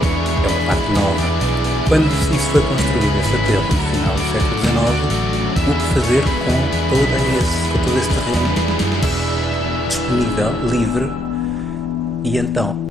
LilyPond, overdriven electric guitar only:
\new Staff \with { instrumentName = "Overdriven electric guitar" } { \time 4/4 \key e \mixolydian \tempo 4 = 130 <e b d' gis'>4 <e b d' gis'>8 <b d' gis'>4 <b d' gis'>8 <e b d' gis'>4 | <cis e gis cis' gis'>4 <e gis cis' gis'>8 <gis cis' gis'>4 <gis cis' gis'>8 <cis e gis cis' gis'>4 | <d fis a d' fis'>4 <fis a d' fis'>8 <a d' fis'>4 <a d' fis'>8 <d fis a d' fis'>4 | <e b d' gis'>4 <e b d' gis'>8 <b d' gis'>4 <b d' gis'>8 <e b d' gis'>4 |
<e b d' gis'>4 <e b d' gis'>8 <b d' gis'>4 <b d' gis'>8 <e b d' gis'>8 <e b d' gis' d''>8~ | <e b d' gis' d''>1~ | <e b d' gis' d''>1 | }